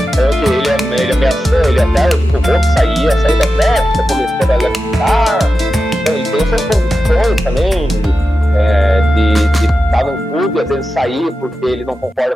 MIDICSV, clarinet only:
0, 0, Header, 1, 2, 480
1, 0, Start_track
1, 0, Key_signature, -1, "minor"
1, 0, Tempo, 659341
1, 95, Time_signature, 4, 2, 24, 8
1, 8826, End_track
2, 0, Start_track
2, 0, Title_t, "Clarinet"
2, 0, Program_c, 0, 71
2, 52, Note_on_c, 0, 77, 81
2, 95, Note_on_c, 0, 76, 126
2, 106, Note_off_c, 0, 77, 0
2, 473, Note_on_c, 0, 74, 104
2, 484, Note_off_c, 0, 76, 0
2, 815, Note_on_c, 0, 71, 98
2, 826, Note_off_c, 0, 74, 0
2, 1056, Note_on_c, 0, 69, 112
2, 1067, Note_off_c, 0, 71, 0
2, 1290, Note_off_c, 0, 69, 0
2, 1294, Note_on_c, 0, 65, 99
2, 1564, Note_off_c, 0, 65, 0
2, 1775, Note_on_c, 0, 77, 110
2, 2016, Note_on_c, 0, 76, 119
2, 2027, Note_off_c, 0, 77, 0
2, 2257, Note_on_c, 0, 69, 119
2, 2268, Note_off_c, 0, 76, 0
2, 2738, Note_on_c, 0, 81, 101
2, 2749, Note_off_c, 0, 69, 0
2, 2971, Note_off_c, 0, 81, 0
2, 2976, Note_on_c, 0, 79, 115
2, 3216, Note_on_c, 0, 64, 103
2, 3227, Note_off_c, 0, 79, 0
2, 3698, Note_on_c, 0, 76, 114
2, 3709, Note_off_c, 0, 64, 0
2, 3934, Note_on_c, 0, 72, 116
2, 3944, Note_off_c, 0, 76, 0
2, 4655, Note_on_c, 0, 71, 98
2, 4666, Note_off_c, 0, 72, 0
2, 4889, Note_off_c, 0, 71, 0
2, 4893, Note_on_c, 0, 72, 109
2, 5585, Note_off_c, 0, 72, 0
2, 5855, Note_on_c, 0, 77, 99
2, 8024, Note_off_c, 0, 77, 0
2, 8826, End_track
0, 0, End_of_file